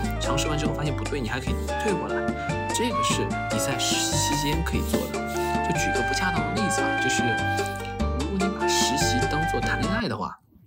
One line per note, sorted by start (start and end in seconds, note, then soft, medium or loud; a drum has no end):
0.00 0.80 A1 loud
0.00 high bongo soft
0.00 high conga medium
0.04 0.25 A#3 soft
0.04 0.24 D4 soft
0.04 0.24 G4 soft
0.04 0.24 G4 medium
0.04 0.18 F5 medium
0.04 maracas medium
0.17 0.28 D#5 medium
0.24 0.44 E3 medium
0.24 0.45 G3 medium
0.24 0.45 C#4 medium
0.24 0.44 E4 medium
0.24 0.87 E5 medium
0.24 high bongo medium
0.24 high conga soft
0.24 maracas medium
0.45 0.65 G3 soft
0.45 0.65 C#4 soft
0.45 0.64 E4 soft
0.45 0.85 G4 medium
0.45 high bongo soft
0.45 high conga soft
0.45 claves medium
0.45 maracas soft
0.65 0.85 E3 medium
0.65 0.85 G3 medium
0.65 0.85 C#4 medium
0.65 0.85 E4 medium
0.65 high bongo medium
0.65 high conga loud
0.65 maracas soft
0.85 1.24 G1 medium
0.85 1.05 G3 soft
0.85 1.06 C#4 soft
0.85 1.26 D4 medium
0.85 1.06 E4 soft
0.85 high bongo soft
0.85 maracas medium
1.05 muted nylon-string guitar stroke medium
1.05 high bongo medium
1.05 high conga soft
1.05 claves medium
1.05 maracas medium
1.27 1.46 C#2 medium
1.27 1.67 G4 medium
1.27 high conga soft
1.27 maracas soft
1.47 2.43 D2 loud
1.47 1.67 D3 medium
1.47 1.67 G3 medium
1.47 1.67 A#3 medium
1.47 1.67 D4 medium
1.47 1.66 G4 medium
1.47 high bongo soft
1.47 low bongo medium
1.47 high conga medium
1.47 maracas soft
1.67 1.88 A#3 soft
1.67 1.87 D4 soft
1.67 2.07 D4 loud
1.67 1.87 G4 medium
1.67 1.92 G#5 medium
1.67 high bongo soft
1.67 maracas medium
1.88 2.07 D3 medium
1.88 2.08 A3 medium
1.88 2.08 D4 medium
1.88 2.07 F4 medium
1.88 2.08 A5 medium
1.88 high bongo medium
1.88 high conga soft
1.88 claves medium
1.88 maracas medium
2.08 2.28 A3 soft
2.08 2.28 D4 soft
2.08 2.28 F4 soft
2.08 2.48 F4 medium
2.08 2.31 D5 medium
2.08 high bongo soft
2.08 high conga soft
2.08 maracas soft
2.28 2.48 D3 medium
2.28 2.49 A3 medium
2.28 2.49 D4 medium
2.28 2.48 F4 medium
2.28 2.51 F5 medium
2.28 high bongo medium
2.28 high conga loud
2.28 maracas soft
2.49 3.06 G1 medium
2.49 2.70 A3 soft
2.49 2.69 D4 medium
2.49 2.69 D4 soft
2.49 2.69 F4 soft
2.49 2.73 A5 loud
2.49 high bongo soft
2.49 high conga soft
2.49 low conga medium
2.49 claves medium
2.49 maracas medium
2.69 2.90 A#4 medium
2.69 2.91 A#5 medium
2.69 muted nylon-string guitar stroke medium
2.69 high bongo medium
2.69 high conga soft
2.69 maracas medium
2.90 3.30 D5 medium
2.90 3.14 C#6 loud
2.90 high conga soft
2.90 maracas soft
3.10 4.06 A1 medium
3.10 3.30 D3 medium
3.10 3.30 G3 medium
3.10 3.30 A#3 medium
3.10 3.30 D4 medium
3.10 3.29 G4 loud
3.10 3.30 A5 loud
3.10 high bongo soft
3.10 low bongo medium
3.10 high conga medium
3.10 claves medium
3.10 maracas soft
3.30 3.51 A#3 soft
3.30 3.51 D4 soft
3.30 3.50 G4 soft
3.30 3.50 G4 medium
3.30 3.55 F5 loud
3.30 high bongo soft
3.30 high conga medium
3.30 maracas medium
3.50 3.70 E3 medium
3.50 3.71 G3 medium
3.50 3.71 C#4 loud
3.50 3.71 C#4 medium
3.50 3.70 E4 medium
3.50 3.71 E5 medium
3.50 high bongo medium
3.50 high conga soft
3.50 maracas medium
3.71 3.91 G3 soft
3.71 3.91 C#4 soft
3.71 3.91 E4 soft
3.71 4.11 G4 medium
3.71 3.95 F5 medium
3.71 high bongo soft
3.71 high conga soft
3.71 claves medium
3.71 maracas soft
3.91 4.11 E3 medium
3.91 4.12 G3 medium
3.91 4.12 C#4 medium
3.91 4.11 E4 medium
3.91 4.14 G5 medium
3.91 high bongo medium
3.91 high conga loud
3.91 maracas soft
4.12 4.50 G1 loud
4.12 4.31 G3 soft
4.12 4.52 D4 medium
4.12 4.32 E4 soft
4.12 4.53 A#5 loud
4.12 high bongo soft
4.12 maracas medium
4.32 muted nylon-string guitar stroke medium
4.32 high bongo medium
4.32 high conga soft
4.32 claves medium
4.32 maracas medium
4.52 4.72 C#2 medium
4.52 4.92 G4 medium
4.52 high bongo medium
4.52 high conga soft
4.52 maracas soft
4.73 5.69 D2 loud
4.73 4.93 D3 medium
4.73 4.93 G3 medium
4.73 4.93 A#3 medium
4.73 4.93 D4 medium
4.73 4.92 G4 medium
4.73 high conga medium
4.73 maracas soft
4.93 5.14 A#3 soft
4.93 5.13 D4 loud
4.93 5.13 D4 soft
4.93 5.13 G4 soft
4.93 low bongo loud
4.93 high conga medium
4.93 maracas medium
5.14 5.33 D3 medium
5.14 5.34 A3 medium
5.14 5.34 D4 medium
5.14 5.33 F4 medium
5.14 5.34 D5 medium
5.14 5.37 F5 loud
5.14 cowbell loud
5.14 high conga soft
5.14 claves medium
5.14 maracas medium
5.34 5.54 A3 soft
5.34 5.54 D4 soft
5.34 5.54 F4 soft
5.34 5.74 F4 medium
5.34 5.77 A5 loud
5.34 high conga soft
5.34 maracas soft
5.54 5.74 D3 medium
5.54 5.74 A3 medium
5.54 5.75 D4 medium
5.54 5.74 F4 medium
5.54 cowbell medium
5.54 high conga loud
5.54 maracas soft
5.75 6.32 G1 medium
5.75 5.95 A3 soft
5.75 6.15 D4 medium
5.75 5.95 D4 soft
5.75 5.95 F4 soft
5.75 6.38 G5 loud
5.75 high conga soft
5.75 low conga medium
5.75 claves medium
5.75 maracas medium
5.95 muted nylon-string guitar stroke medium
5.95 cowbell loud
5.95 high conga soft
5.95 maracas medium
6.16 6.56 G4 medium
6.16 high conga soft
6.16 maracas soft
6.36 7.32 A1 medium
6.36 6.56 D3 medium
6.36 6.56 G3 medium
6.36 6.56 A#3 medium
6.36 6.56 D4 medium
6.36 6.55 G4 medium
6.36 6.58 F5 loud
6.36 cowbell medium
6.36 high conga medium
6.36 claves medium
6.36 maracas soft
6.57 6.77 A#3 soft
6.57 6.77 C#5 medium
6.57 8.20 G5 loud
6.57 cowbell medium
6.57 high conga loud
6.57 maracas medium
6.77 6.97 E3 medium
6.77 6.97 G3 medium
6.77 6.97 C#4 medium
6.77 6.96 E4 medium
6.77 cowbell loud
6.77 high conga soft
6.77 maracas medium
6.97 7.17 G3 soft
6.97 7.17 E4 medium
6.97 7.37 G4 medium
6.97 high conga soft
6.97 claves medium
6.97 maracas soft
7.18 7.37 E3 medium
7.18 7.38 G3 medium
7.18 7.38 C#4 medium
7.18 7.37 E4 medium
7.18 cowbell medium
7.18 high conga loud
7.18 maracas soft
7.38 7.96 G1 loud
7.38 7.58 G3 soft
7.38 7.58 C#4 soft
7.38 7.58 E4 soft
7.38 7.78 D5 medium
7.38 cowbell medium
7.38 maracas medium
7.58 muted nylon-string guitar stroke medium
7.58 cowbell loud
7.58 high conga soft
7.58 claves medium
7.58 maracas medium
7.78 7.99 A#4 medium
7.78 high conga soft
7.78 maracas soft
7.99 8.95 D2 loud
7.99 8.19 D3 medium
7.99 8.19 G3 medium
7.99 8.19 A#3 medium
7.99 8.19 D4 medium
7.99 8.18 G4 medium
7.99 8.19 D5 medium
7.99 cowbell medium
7.99 high conga medium
7.99 maracas soft
8.19 8.40 A#3 soft
8.19 8.40 D4 soft
8.19 8.39 G4 medium
8.19 8.40 A4 medium
8.19 cowbell medium
8.19 maracas medium
8.40 8.60 D3 medium
8.40 8.60 A3 medium
8.40 8.60 D4 medium
8.40 8.58 F4 medium
8.40 8.60 D5 medium
8.40 8.46 F5 loud
8.40 cowbell medium
8.40 high conga soft
8.40 claves medium
8.40 maracas medium
8.60 8.79 A3 soft
8.60 8.80 D4 medium
8.60 8.80 F4 medium
8.60 9.00 F4 medium
8.60 9.02 A5 loud
8.60 high conga soft
8.60 maracas soft
8.80 9.00 D3 medium
8.80 9.00 A3 medium
8.80 8.99 D4 medium
8.80 8.98 F4 medium
8.80 cowbell medium
8.80 high conga loud
8.80 maracas soft
9.00 9.58 G1 medium
9.00 9.21 A3 soft
9.00 9.20 D4 soft
9.00 9.41 D4 medium
9.00 9.20 F4 soft
9.00 9.61 G5 loud
9.00 high conga soft
9.00 low conga medium
9.00 claves medium
9.00 maracas medium
9.20 muted nylon-string guitar stroke medium
9.20 cowbell loud
9.20 high conga soft
9.20 low conga medium
9.20 maracas medium
9.42 9.82 G4 medium
9.42 high conga soft
9.42 maracas soft
9.62 10.00 A1 medium
9.62 9.82 D3 medium
9.62 9.82 G3 medium
9.62 9.82 A#3 medium
9.62 9.82 D4 medium
9.62 9.81 G4 medium
9.62 9.84 G5 loud
9.62 cowbell medium
9.62 high conga medium
9.62 claves medium
9.62 maracas soft
9.82 10.00 A#3 soft
9.82 10.00 D4 soft
9.82 10.00 G4 soft
9.82 10.00 C#5 medium
9.82 10.00 E5 loud
9.82 cowbell medium
9.82 high conga medium
9.82 maracas medium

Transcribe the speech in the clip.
尝试完之后发现不对，你还可以退回来。这个是你在实习期间可以做的。就举个不恰当的例子吧，就是如果你把实习当做谈恋爱的话，